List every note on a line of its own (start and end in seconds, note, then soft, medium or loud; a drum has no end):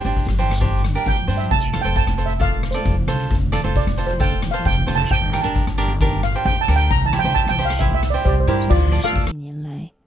0.00 0.35 G4 medium
0.05 0.25 G1 medium
0.05 0.26 D4 medium
0.05 0.26 G4 medium
0.05 0.26 C5 medium
0.05 closed hi-hat medium
0.17 kick medium
0.17 closed hi-hat medium
0.27 0.94 G1 medium
0.27 cross-stick medium
0.39 0.53 D4 medium
0.39 0.53 G4 medium
0.39 0.53 C5 loud
0.39 closed hi-hat medium
0.51 cross-stick medium
0.51 closed hi-hat medium
0.61 0.81 D4 medium
0.61 0.81 G4 medium
0.61 0.81 C5 medium
0.61 kick medium
0.61 closed hi-hat medium
0.84 cross-stick medium
0.84 closed hi-hat medium
0.95 1.16 D4 medium
0.95 1.16 G4 medium
0.95 1.16 A#4 medium
0.95 closed hi-hat medium
1.06 1.26 G1 medium
1.06 1.35 G5 medium
1.06 kick medium
1.06 closed hi-hat medium
1.28 1.48 G2 medium
1.28 1.51 D4 medium
1.28 1.51 G4 soft
1.28 1.51 C5 medium
1.28 closed hi-hat medium
1.37 1.51 E5 medium
1.37 closed hi-hat medium
1.51 1.80 F1 medium
1.51 1.79 A5 loud
1.51 kick loud
1.51 closed hi-hat medium
1.73 1.81 F4 medium
1.73 1.80 A4 medium
1.73 1.80 C5 medium
1.73 cross-stick medium
1.73 closed hi-hat medium
1.81 2.04 F1 medium
1.81 2.05 A4 medium
1.81 2.05 C5 medium
1.81 1.88 G5 medium
1.81 closed hi-hat medium
1.86 2.05 F4 medium
1.96 2.27 A5 medium
1.96 kick medium
1.96 closed hi-hat medium
2.07 2.75 F1 medium
2.07 cross-stick medium
2.18 2.32 F4 medium
2.18 2.32 A4 medium
2.18 2.32 C5 medium
2.18 closed hi-hat medium
2.26 2.40 E5 medium
2.26 closed hi-hat medium
2.39 2.61 F4 medium
2.39 2.61 A4 medium
2.39 2.61 D5 medium
2.39 2.72 F5 medium
2.39 kick loud
2.39 closed hi-hat medium
2.63 cross-stick medium
2.63 closed hi-hat medium
2.71 2.95 A4 medium
2.71 2.92 C5 medium
2.71 2.95 D5 medium
2.71 closed hi-hat medium
2.75 2.95 F4 medium
2.85 3.05 F1 loud
2.85 kick medium
2.85 closed hi-hat medium
3.07 3.27 C2 medium
3.07 3.35 F4 medium
3.07 3.35 A4 medium
3.07 3.35 C5 medium
3.07 cross-stick medium
3.07 closed hi-hat medium
3.20 closed hi-hat medium
3.31 3.60 F1 medium
3.31 kick loud
3.31 closed hi-hat medium
3.52 3.60 F4 medium
3.52 3.60 A4 medium
3.52 3.60 D5 medium
3.52 cross-stick medium
3.52 closed hi-hat medium
3.64 3.84 F1 medium
3.64 3.85 F4 medium
3.64 3.85 A4 medium
3.64 3.85 C5 medium
3.64 closed hi-hat medium
3.76 4.04 D5 medium
3.76 kick medium
3.76 closed hi-hat medium
3.87 4.54 F1 medium
3.87 cross-stick medium
3.97 4.12 F4 medium
3.97 4.12 A4 medium
3.97 4.12 C5 medium
3.97 closed hi-hat medium
4.07 4.22 C5 medium
4.07 closed hi-hat medium
4.20 4.41 F4 medium
4.20 4.41 A4 medium
4.20 4.41 C5 medium
4.20 4.52 G5 medium
4.20 kick medium
4.20 closed hi-hat medium
4.42 cross-stick medium
4.42 closed hi-hat medium
4.51 4.75 F4 medium
4.51 4.75 A4 medium
4.51 4.75 C5 medium
4.51 4.65 F5 medium
4.51 closed hi-hat medium
4.65 4.85 F1 loud
4.65 4.97 G5 medium
4.65 kick medium
4.65 closed hi-hat medium
4.87 5.07 F1 medium
4.87 5.10 F4 medium
4.87 5.10 A4 medium
4.87 5.10 C5 medium
4.87 cross-stick medium
4.87 closed hi-hat medium
4.95 5.11 A5 medium
5.00 closed hi-hat medium
5.11 5.40 G1 medium
5.11 5.39 G5 loud
5.11 kick loud
5.11 closed hi-hat medium
5.32 5.40 D4 medium
5.32 5.40 G4 medium
5.32 5.40 A#4 medium
5.32 cross-stick medium
5.32 closed hi-hat medium
5.41 5.64 G1 medium
5.41 5.64 D4 medium
5.41 5.64 G4 medium
5.41 5.65 A#4 medium
5.41 5.62 A5 medium
5.45 closed hi-hat medium
5.56 kick medium
5.56 closed hi-hat medium
5.67 6.34 G1 medium
5.67 cross-stick medium
5.78 5.92 D4 medium
5.78 5.92 G4 medium
5.78 5.92 A#4 loud
5.78 closed hi-hat medium
5.89 closed hi-hat medium
6.00 6.21 D4 medium
6.00 6.21 G4 medium
6.00 6.21 A#4 medium
6.00 kick loud
6.00 closed hi-hat medium
6.23 6.46 F5 medium
6.23 cross-stick medium
6.23 closed hi-hat medium
6.35 6.55 D4 medium
6.35 6.55 G4 medium
6.35 6.55 C5 medium
6.35 closed hi-hat medium
6.45 6.65 G1 loud
6.45 6.60 G5 medium
6.45 kick medium
6.45 closed hi-hat medium
6.61 6.76 A5 loud
6.68 6.87 D2 medium
6.68 6.91 D4 medium
6.68 6.91 G4 medium
6.68 6.91 A#4 medium
6.68 cross-stick medium
6.68 closed hi-hat medium
6.76 6.90 G5 medium
6.76 closed hi-hat medium
6.90 7.20 C2 medium
6.90 7.06 A#5 loud
6.90 kick loud
6.90 closed hi-hat medium
7.06 7.21 A5 medium
7.13 7.20 E4 medium
7.13 7.20 G4 medium
7.13 7.20 C5 medium
7.13 cross-stick medium
7.13 closed hi-hat medium
7.19 7.35 G5 loud
7.24 7.44 C2 medium
7.24 7.45 E4 medium
7.24 7.45 G4 medium
7.24 7.45 C5 medium
7.24 closed hi-hat medium
7.34 7.50 A5 loud
7.34 kick medium
7.34 closed hi-hat medium
7.47 8.14 C2 medium
7.47 7.64 G5 medium
7.47 cross-stick medium
7.59 7.72 E4 medium
7.59 7.72 G4 medium
7.59 7.72 C5 medium
7.59 closed hi-hat medium
7.65 7.72 F5 medium
7.70 cross-stick medium
7.70 closed hi-hat medium
7.79 8.01 E4 medium
7.79 8.01 G4 medium
7.79 8.01 C5 medium
7.79 7.93 E5 medium
7.79 kick loud
7.79 closed hi-hat medium
7.95 8.09 E5 medium
8.03 cross-stick medium
8.03 closed hi-hat medium
8.10 8.34 G4 medium
8.10 8.34 C5 medium
8.10 8.26 D5 medium
8.15 8.34 E4 medium
8.15 closed hi-hat medium
8.25 8.45 C2 loud
8.25 8.47 G4 medium
8.25 8.32 C5 medium
8.25 8.49 D5 medium
8.25 kick medium
8.25 closed hi-hat medium
8.40 8.47 C5 medium
8.47 8.67 G2 medium
8.47 8.70 E4 medium
8.47 8.69 E4 medium
8.47 8.70 G4 medium
8.47 8.70 A#4 medium
8.47 8.71 C5 medium
8.47 closed hi-hat medium
8.60 closed hi-hat medium
8.70 9.00 D2 medium
8.70 9.02 F4 medium
8.70 9.05 D5 loud
8.70 kick loud
8.70 crash loud
8.92 8.99 F4 medium
8.92 8.99 A4 medium
8.92 8.99 D5 medium
8.92 closed hi-hat medium
9.04 9.31 D2 medium
9.04 9.24 F4 medium
9.04 9.24 A4 medium
9.04 9.31 A4 medium
9.04 9.24 D5 medium
9.04 9.31 F5 loud
9.04 closed hi-hat medium
9.16 kick medium
9.16 closed hi-hat medium
9.27 cross-stick medium